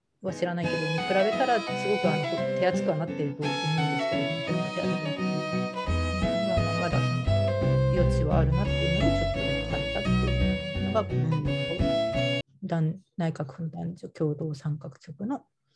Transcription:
0.28 E3 G#3 B3 D#4 G#4
0.62 E3 G#3 B3 D#4 G#4 B4 G#5
0.98 E3 G#3 B3 D#4 G#4 F#5
1.19 F#4 E5
1.32 E3 G#3 B3 D#4 E4 G#4 D#5
1.67 C3 G3 B3 E4 G4 B4 F#5
2.03 C3 G3 B3 E4 G4
2.23 E4 E5
2.37 C3 G3 B3 C4 E4 G4 C5
2.72 C3 G3 B3 E4 G4
3.07 C#3 E3 B3 C#4 A4
3.42 C#3 E3 B3 C#4 A4 G#5
3.77 C#3 E3 B3 C#4 A4 F#5
3.99 F#4 E5
4.12 C#3 E3 B3 C#4 E4 A4 C#5
4.47 B2 F#3 B3 D#4 F#4 D#5
4.82 B2 F#3 B3 D#4 F#4
5.05 C#4 C#5
5.17 B2 F#3 B3 D#4 F#4 D#5
5.52 B2 F#3 B3 D#4 F#4
5.75 B4
5.86 E2 E3 G#3 B3 D#4 G#4 D#5
6.21 A2 E3 G#3 B3 D#4 G#4 E5
6.56 G#2 E3 G#3 B3 D#4 G#4 D#5
6.91 B2 E3 G#3 B3 D#4 G#4 D#5
7.26 G2 C3 G3 B3 E4 G4 E5
7.48 C5
7.61 C2 C3 G3 B3 E4 G4
7.96 B1 C3 G3 B3 E4 G4
8.30 C2 C3 G3 B3 E4 G4
8.52 B4
8.65 C#2 C#3 E3 B3 C#4 A4 C#5
9.00 F#1 C#3 E3 B3 C#4 A4 E5
9.34 G#1 C#3 E3 B3 C#4 A4 C#5
9.70 A1 C#3 E3 B3 C#4 A4 C#5
10.05 B1 B2 F#3 B3 D#4 F#4 D#5
10.27 C#5
10.39 D#2 B2 F#3 B3 D#4 F#4
10.74 F#2 B2 F#3 B3 D#4 F#4
11.09 B2 F#3 B3 D#4 F#4
11.32 B4
11.45 C#3 E3 B3 C#4 G#4 C#5
11.67 muted upright bass stroke
11.79 A2 C#3 E3 B3 C#4 G#4 E5
12.13 B2 C#3 E3 B3 C#4 G#4 C#5

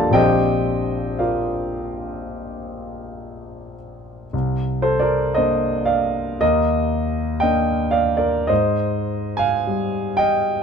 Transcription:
Already playing: D2 F3 A#3 D4 G4 A4 A#4 C5 D5 D#5 F5 G5 A5 A#5 C6 D6
0.11 A#1 F3 C4 D4 F4 G4 C5 D#5 G5
1.19 F4 A#4 D5 F5
4.33 C2
4.82 A4 C5
5.00 A#4 D5
5.34 A#3 D4 C5 D#5
5.85 D5 F5
6.41 D#2 A#4 D#5
7.40 A#3 D4 D#5 G5
7.91 D5 F5
8.17 A#4 D5
8.47 G#2 C5 D#5
9.37 F5 G#5
9.67 G3
10.17 D#5 G5

